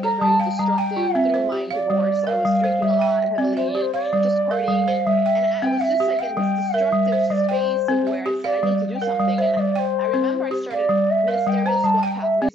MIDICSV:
0, 0, Header, 1, 3, 480
1, 0, Start_track
1, 0, Tempo, 373134
1, 2430, Time_signature, 12, 3, 24, 8
1, 7717, Tempo, 377121
1, 15976, End_track
2, 0, Start_track
2, 0, Title_t, "Bansuri"
2, 0, Program_c, 0, 73
2, 52, Note_on_c, 0, 82, 98
2, 276, Note_on_c, 0, 81, 97
2, 295, Note_off_c, 0, 82, 0
2, 516, Note_on_c, 0, 79, 86
2, 536, Note_off_c, 0, 81, 0
2, 755, Note_on_c, 0, 82, 96
2, 774, Note_off_c, 0, 79, 0
2, 1000, Note_on_c, 0, 79, 101
2, 1019, Note_off_c, 0, 82, 0
2, 1480, Note_on_c, 0, 76, 83
2, 1499, Note_off_c, 0, 79, 0
2, 1955, Note_off_c, 0, 76, 0
2, 2205, Note_on_c, 0, 74, 81
2, 2922, Note_on_c, 0, 77, 79
2, 2941, Note_off_c, 0, 74, 0
2, 3637, Note_on_c, 0, 76, 82
2, 3656, Note_off_c, 0, 77, 0
2, 4361, Note_on_c, 0, 74, 72
2, 4380, Note_off_c, 0, 76, 0
2, 4571, Note_off_c, 0, 74, 0
2, 4579, Note_on_c, 0, 72, 72
2, 4741, Note_on_c, 0, 74, 68
2, 4760, Note_off_c, 0, 72, 0
2, 4905, Note_on_c, 0, 72, 75
2, 4925, Note_off_c, 0, 74, 0
2, 5053, Note_off_c, 0, 72, 0
2, 5061, Note_on_c, 0, 74, 80
2, 5795, Note_on_c, 0, 77, 95
2, 5814, Note_off_c, 0, 74, 0
2, 6507, Note_on_c, 0, 76, 94
2, 6526, Note_off_c, 0, 77, 0
2, 7235, Note_on_c, 0, 79, 91
2, 7254, Note_off_c, 0, 76, 0
2, 7490, Note_on_c, 0, 76, 84
2, 7509, Note_off_c, 0, 79, 0
2, 7973, Note_on_c, 0, 79, 97
2, 7992, Note_off_c, 0, 76, 0
2, 8664, Note_on_c, 0, 76, 88
2, 8683, Note_off_c, 0, 79, 0
2, 9383, Note_on_c, 0, 74, 85
2, 9402, Note_off_c, 0, 76, 0
2, 9620, Note_off_c, 0, 74, 0
2, 9628, Note_on_c, 0, 72, 95
2, 10433, Note_off_c, 0, 72, 0
2, 10839, Note_on_c, 0, 74, 96
2, 11280, Note_off_c, 0, 74, 0
2, 11460, Note_on_c, 0, 79, 68
2, 11562, Note_on_c, 0, 77, 98
2, 11581, Note_off_c, 0, 79, 0
2, 12054, Note_on_c, 0, 76, 85
2, 12073, Note_off_c, 0, 77, 0
2, 12283, Note_on_c, 0, 74, 82
2, 12302, Note_off_c, 0, 76, 0
2, 12531, Note_on_c, 0, 72, 98
2, 12550, Note_off_c, 0, 74, 0
2, 13481, Note_off_c, 0, 72, 0
2, 13734, Note_on_c, 0, 74, 81
2, 14213, Note_on_c, 0, 76, 86
2, 14233, Note_off_c, 0, 74, 0
2, 14458, Note_on_c, 0, 77, 87
2, 14477, Note_off_c, 0, 76, 0
2, 14693, Note_on_c, 0, 79, 96
2, 14712, Note_off_c, 0, 77, 0
2, 14932, Note_on_c, 0, 82, 86
2, 14951, Note_off_c, 0, 79, 0
2, 15165, Note_on_c, 0, 81, 88
2, 15184, Note_off_c, 0, 82, 0
2, 15395, Note_off_c, 0, 81, 0
2, 15402, Note_on_c, 0, 79, 97
2, 15479, Note_off_c, 0, 79, 0
2, 15630, Note_on_c, 0, 76, 75
2, 15857, Note_off_c, 0, 76, 0
2, 15884, Note_on_c, 0, 74, 86
2, 15976, Note_off_c, 0, 74, 0
2, 15976, End_track
3, 0, Start_track
3, 0, Title_t, "Balafon"
3, 0, Program_c, 1, 12
3, 0, Note_on_c, 1, 72, 59
3, 42, Note_on_c, 1, 69, 67
3, 278, Note_on_c, 1, 55, 80
3, 509, Note_on_c, 1, 77, 68
3, 512, Note_off_c, 1, 72, 0
3, 747, Note_off_c, 1, 55, 0
3, 757, Note_off_c, 1, 69, 0
3, 762, Note_on_c, 1, 55, 68
3, 998, Note_off_c, 1, 55, 0
3, 1005, Note_on_c, 1, 79, 81
3, 1230, Note_off_c, 1, 77, 0
3, 1241, Note_on_c, 1, 65, 64
3, 1481, Note_on_c, 1, 60, 75
3, 1718, Note_off_c, 1, 79, 0
3, 1721, Note_on_c, 1, 72, 62
3, 1955, Note_off_c, 1, 60, 0
3, 1955, Note_off_c, 1, 65, 0
3, 1956, Note_on_c, 1, 67, 70
3, 2194, Note_on_c, 1, 77, 69
3, 2433, Note_off_c, 1, 67, 0
3, 2435, Note_off_c, 1, 72, 0
3, 2443, Note_on_c, 1, 55, 75
3, 2671, Note_off_c, 1, 77, 0
3, 2916, Note_off_c, 1, 55, 0
3, 2916, Note_on_c, 1, 70, 65
3, 3148, Note_on_c, 1, 55, 78
3, 3392, Note_on_c, 1, 72, 65
3, 3615, Note_off_c, 1, 55, 0
3, 3630, Note_on_c, 1, 55, 74
3, 3632, Note_off_c, 1, 70, 0
3, 3870, Note_off_c, 1, 55, 0
3, 3878, Note_on_c, 1, 79, 71
3, 4110, Note_off_c, 1, 72, 0
3, 4348, Note_on_c, 1, 60, 75
3, 4590, Note_on_c, 1, 76, 63
3, 4594, Note_off_c, 1, 79, 0
3, 4820, Note_on_c, 1, 67, 71
3, 4829, Note_off_c, 1, 60, 0
3, 5063, Note_on_c, 1, 77, 67
3, 5306, Note_off_c, 1, 67, 0
3, 5310, Note_on_c, 1, 55, 75
3, 5311, Note_off_c, 1, 76, 0
3, 5547, Note_off_c, 1, 77, 0
3, 5791, Note_off_c, 1, 55, 0
3, 5801, Note_on_c, 1, 70, 64
3, 6020, Note_on_c, 1, 55, 76
3, 6274, Note_on_c, 1, 72, 68
3, 6503, Note_off_c, 1, 55, 0
3, 6518, Note_off_c, 1, 70, 0
3, 6518, Note_on_c, 1, 55, 71
3, 6757, Note_off_c, 1, 55, 0
3, 6764, Note_on_c, 1, 79, 72
3, 6996, Note_off_c, 1, 72, 0
3, 7233, Note_on_c, 1, 60, 76
3, 7473, Note_on_c, 1, 76, 58
3, 7482, Note_off_c, 1, 79, 0
3, 7717, Note_off_c, 1, 60, 0
3, 7720, Note_on_c, 1, 67, 74
3, 7957, Note_on_c, 1, 77, 62
3, 8188, Note_on_c, 1, 55, 77
3, 8194, Note_off_c, 1, 76, 0
3, 8197, Note_off_c, 1, 67, 0
3, 8435, Note_off_c, 1, 77, 0
3, 8660, Note_on_c, 1, 70, 66
3, 8670, Note_off_c, 1, 55, 0
3, 8894, Note_on_c, 1, 55, 80
3, 9147, Note_on_c, 1, 72, 69
3, 9358, Note_off_c, 1, 55, 0
3, 9374, Note_on_c, 1, 55, 65
3, 9385, Note_off_c, 1, 70, 0
3, 9611, Note_on_c, 1, 79, 71
3, 9622, Note_off_c, 1, 55, 0
3, 9868, Note_off_c, 1, 72, 0
3, 10116, Note_on_c, 1, 60, 82
3, 10339, Note_off_c, 1, 79, 0
3, 10349, Note_on_c, 1, 76, 59
3, 10592, Note_off_c, 1, 60, 0
3, 10592, Note_on_c, 1, 67, 82
3, 10827, Note_on_c, 1, 77, 68
3, 11065, Note_on_c, 1, 55, 77
3, 11068, Note_off_c, 1, 76, 0
3, 11070, Note_off_c, 1, 67, 0
3, 11307, Note_off_c, 1, 77, 0
3, 11546, Note_off_c, 1, 55, 0
3, 11557, Note_on_c, 1, 70, 67
3, 11785, Note_on_c, 1, 55, 76
3, 12023, Note_on_c, 1, 72, 65
3, 12246, Note_off_c, 1, 55, 0
3, 12261, Note_on_c, 1, 55, 69
3, 12272, Note_off_c, 1, 70, 0
3, 12498, Note_on_c, 1, 79, 78
3, 12505, Note_off_c, 1, 55, 0
3, 12746, Note_off_c, 1, 72, 0
3, 12982, Note_on_c, 1, 60, 77
3, 13224, Note_off_c, 1, 79, 0
3, 13460, Note_on_c, 1, 67, 73
3, 13466, Note_off_c, 1, 60, 0
3, 13709, Note_on_c, 1, 77, 67
3, 13943, Note_on_c, 1, 55, 76
3, 13946, Note_off_c, 1, 67, 0
3, 14190, Note_off_c, 1, 77, 0
3, 14428, Note_off_c, 1, 55, 0
3, 14436, Note_on_c, 1, 70, 61
3, 14674, Note_on_c, 1, 55, 78
3, 14920, Note_on_c, 1, 72, 65
3, 15137, Note_off_c, 1, 55, 0
3, 15152, Note_on_c, 1, 55, 69
3, 15156, Note_off_c, 1, 70, 0
3, 15392, Note_on_c, 1, 79, 77
3, 15394, Note_off_c, 1, 55, 0
3, 15639, Note_off_c, 1, 72, 0
3, 15887, Note_on_c, 1, 60, 76
3, 15976, Note_off_c, 1, 60, 0
3, 15976, Note_off_c, 1, 79, 0
3, 15976, End_track
0, 0, End_of_file